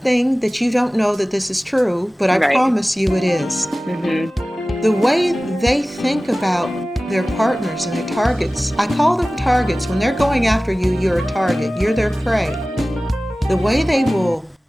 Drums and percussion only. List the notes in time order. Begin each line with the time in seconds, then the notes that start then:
0.48 closed hi-hat
1.14 closed hi-hat
1.78 closed hi-hat
2.42 closed hi-hat
3.06 kick, closed hi-hat
3.71 snare, closed hi-hat
4.37 kick, closed hi-hat
4.69 kick
5.02 snare, closed hi-hat
5.66 kick, closed hi-hat
6.31 snare, closed hi-hat
6.96 kick, closed hi-hat
7.28 kick
7.62 snare
7.94 snare
8.11 snare
8.25 kick, crash
8.58 closed hi-hat
8.90 snare, closed hi-hat
9.22 kick, closed hi-hat
9.54 closed hi-hat
9.87 closed hi-hat
10.19 snare, closed hi-hat
10.51 kick, snare, closed hi-hat
10.83 kick, closed hi-hat
11.15 closed hi-hat
11.48 snare, closed hi-hat
11.80 kick, closed hi-hat
12.13 closed hi-hat
12.45 closed hi-hat
12.78 snare, closed hi-hat
13.10 kick, closed hi-hat
13.42 kick, closed hi-hat
13.74 closed hi-hat
14.06 snare, closed hi-hat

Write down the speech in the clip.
thing that you don't know that this is true, but I right. promise you it is. Mm-hmm. The way they think about their partners and their targets, I call them targets. When they're going after you, you're a target, you're their prey. The way they will